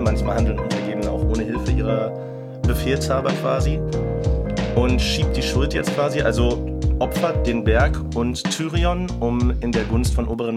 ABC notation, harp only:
X:1
M:4/4
L:1/16
Q:"Swing 16ths" 1/4=93
K:Cphr
V:1 name="Harp"
[C,B,Ec]3 [C,B,Ec] [C,B,Ec]6 z [C,B,Ec] z4 | [E,DFG]3 [E,DFG] [E,DFG]4 [B,,A,Dc]3 [B,,A,Dc]3 [B,,A,Dc]2 | [C,B,Ec]3 [C,B,Ec] [C,B,Ec]6 z [C,B,Ec]3 z2 | z16 |]